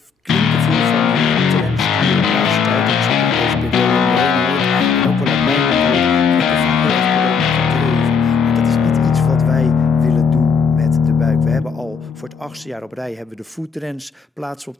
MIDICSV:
0, 0, Header, 1, 2, 480
1, 0, Start_track
1, 0, Key_signature, -6, "minor"
1, 0, Tempo, 428571
1, 343, Time_signature, 4, 2, 24, 8
1, 4664, Tempo, 445765
1, 6584, Tempo, 483481
1, 8024, Tempo, 505051
1, 13881, End_track
2, 0, Start_track
2, 0, Title_t, "Overdriven electric guitar"
2, 0, Program_c, 0, 29
2, 335, Note_on_c, 0, 39, 97
2, 341, Note_on_c, 0, 46, 106
2, 349, Note_on_c, 0, 51, 111
2, 788, Note_off_c, 0, 46, 0
2, 801, Note_on_c, 0, 46, 76
2, 810, Note_off_c, 0, 39, 0
2, 810, Note_off_c, 0, 51, 0
2, 814, Note_on_c, 0, 53, 74
2, 820, Note_on_c, 0, 58, 85
2, 1283, Note_off_c, 0, 46, 0
2, 1290, Note_off_c, 0, 53, 0
2, 1292, Note_off_c, 0, 58, 0
2, 1293, Note_on_c, 0, 39, 83
2, 1301, Note_on_c, 0, 46, 87
2, 1307, Note_on_c, 0, 51, 103
2, 1524, Note_off_c, 0, 39, 0
2, 1529, Note_on_c, 0, 42, 90
2, 1533, Note_off_c, 0, 46, 0
2, 1536, Note_off_c, 0, 51, 0
2, 1539, Note_on_c, 0, 49, 98
2, 1547, Note_on_c, 0, 54, 96
2, 1767, Note_off_c, 0, 42, 0
2, 1772, Note_off_c, 0, 49, 0
2, 1776, Note_off_c, 0, 54, 0
2, 1777, Note_on_c, 0, 39, 66
2, 1783, Note_on_c, 0, 46, 71
2, 1970, Note_off_c, 0, 39, 0
2, 1973, Note_off_c, 0, 46, 0
2, 2006, Note_on_c, 0, 44, 102
2, 2016, Note_on_c, 0, 51, 99
2, 2020, Note_on_c, 0, 56, 114
2, 2245, Note_off_c, 0, 44, 0
2, 2250, Note_off_c, 0, 51, 0
2, 2253, Note_off_c, 0, 56, 0
2, 2255, Note_on_c, 0, 42, 99
2, 2260, Note_on_c, 0, 49, 99
2, 2268, Note_on_c, 0, 54, 103
2, 2486, Note_off_c, 0, 49, 0
2, 2490, Note_off_c, 0, 42, 0
2, 2490, Note_on_c, 0, 44, 76
2, 2496, Note_off_c, 0, 54, 0
2, 2501, Note_on_c, 0, 51, 81
2, 2503, Note_on_c, 0, 56, 93
2, 2728, Note_off_c, 0, 44, 0
2, 2733, Note_off_c, 0, 51, 0
2, 2734, Note_off_c, 0, 56, 0
2, 2734, Note_on_c, 0, 45, 79
2, 2743, Note_on_c, 0, 52, 77
2, 2756, Note_on_c, 0, 57, 79
2, 3210, Note_off_c, 0, 45, 0
2, 3214, Note_off_c, 0, 52, 0
2, 3221, Note_off_c, 0, 57, 0
2, 3230, Note_on_c, 0, 46, 91
2, 3234, Note_on_c, 0, 53, 93
2, 3243, Note_on_c, 0, 58, 104
2, 3458, Note_off_c, 0, 46, 0
2, 3460, Note_off_c, 0, 53, 0
2, 3464, Note_off_c, 0, 58, 0
2, 3470, Note_on_c, 0, 49, 86
2, 3474, Note_on_c, 0, 56, 90
2, 3479, Note_on_c, 0, 61, 91
2, 3698, Note_off_c, 0, 49, 0
2, 3700, Note_off_c, 0, 56, 0
2, 3702, Note_off_c, 0, 61, 0
2, 3707, Note_on_c, 0, 39, 105
2, 3708, Note_on_c, 0, 46, 114
2, 3717, Note_on_c, 0, 51, 121
2, 3927, Note_off_c, 0, 39, 0
2, 3933, Note_off_c, 0, 46, 0
2, 3940, Note_on_c, 0, 39, 64
2, 3942, Note_off_c, 0, 51, 0
2, 3946, Note_on_c, 0, 46, 75
2, 4133, Note_off_c, 0, 39, 0
2, 4136, Note_off_c, 0, 46, 0
2, 4181, Note_on_c, 0, 47, 91
2, 4186, Note_on_c, 0, 54, 104
2, 4195, Note_on_c, 0, 59, 113
2, 4648, Note_off_c, 0, 54, 0
2, 4656, Note_off_c, 0, 47, 0
2, 4662, Note_on_c, 0, 54, 77
2, 4663, Note_off_c, 0, 59, 0
2, 4674, Note_on_c, 0, 61, 77
2, 4675, Note_on_c, 0, 66, 88
2, 5112, Note_off_c, 0, 54, 0
2, 5115, Note_on_c, 0, 47, 88
2, 5125, Note_on_c, 0, 54, 102
2, 5127, Note_off_c, 0, 61, 0
2, 5131, Note_off_c, 0, 66, 0
2, 5131, Note_on_c, 0, 59, 93
2, 5348, Note_off_c, 0, 47, 0
2, 5353, Note_on_c, 0, 49, 80
2, 5357, Note_off_c, 0, 54, 0
2, 5360, Note_off_c, 0, 59, 0
2, 5362, Note_on_c, 0, 56, 94
2, 5364, Note_on_c, 0, 61, 100
2, 5592, Note_off_c, 0, 49, 0
2, 5596, Note_off_c, 0, 56, 0
2, 5597, Note_off_c, 0, 61, 0
2, 5599, Note_on_c, 0, 47, 75
2, 5603, Note_on_c, 0, 54, 78
2, 5795, Note_off_c, 0, 47, 0
2, 5797, Note_off_c, 0, 54, 0
2, 5846, Note_on_c, 0, 51, 86
2, 5849, Note_on_c, 0, 58, 98
2, 5860, Note_on_c, 0, 63, 98
2, 6072, Note_off_c, 0, 51, 0
2, 6077, Note_on_c, 0, 49, 93
2, 6078, Note_off_c, 0, 58, 0
2, 6082, Note_on_c, 0, 56, 99
2, 6089, Note_off_c, 0, 63, 0
2, 6093, Note_on_c, 0, 61, 97
2, 6321, Note_off_c, 0, 49, 0
2, 6324, Note_off_c, 0, 56, 0
2, 6329, Note_off_c, 0, 61, 0
2, 6331, Note_on_c, 0, 51, 85
2, 6335, Note_on_c, 0, 58, 101
2, 6340, Note_on_c, 0, 63, 91
2, 6565, Note_off_c, 0, 51, 0
2, 6570, Note_on_c, 0, 53, 76
2, 6574, Note_off_c, 0, 58, 0
2, 6578, Note_off_c, 0, 63, 0
2, 6578, Note_on_c, 0, 60, 87
2, 6585, Note_on_c, 0, 65, 80
2, 7032, Note_off_c, 0, 53, 0
2, 7036, Note_on_c, 0, 51, 89
2, 7039, Note_off_c, 0, 60, 0
2, 7043, Note_off_c, 0, 65, 0
2, 7043, Note_on_c, 0, 58, 87
2, 7052, Note_on_c, 0, 63, 98
2, 7513, Note_off_c, 0, 51, 0
2, 7517, Note_on_c, 0, 47, 90
2, 7518, Note_off_c, 0, 58, 0
2, 7523, Note_off_c, 0, 63, 0
2, 7526, Note_on_c, 0, 54, 107
2, 7531, Note_on_c, 0, 59, 105
2, 8007, Note_on_c, 0, 39, 95
2, 8010, Note_off_c, 0, 47, 0
2, 8015, Note_off_c, 0, 54, 0
2, 8017, Note_off_c, 0, 59, 0
2, 8029, Note_on_c, 0, 46, 103
2, 8049, Note_on_c, 0, 51, 96
2, 11978, Note_off_c, 0, 39, 0
2, 12000, Note_off_c, 0, 46, 0
2, 12019, Note_off_c, 0, 51, 0
2, 13881, End_track
0, 0, End_of_file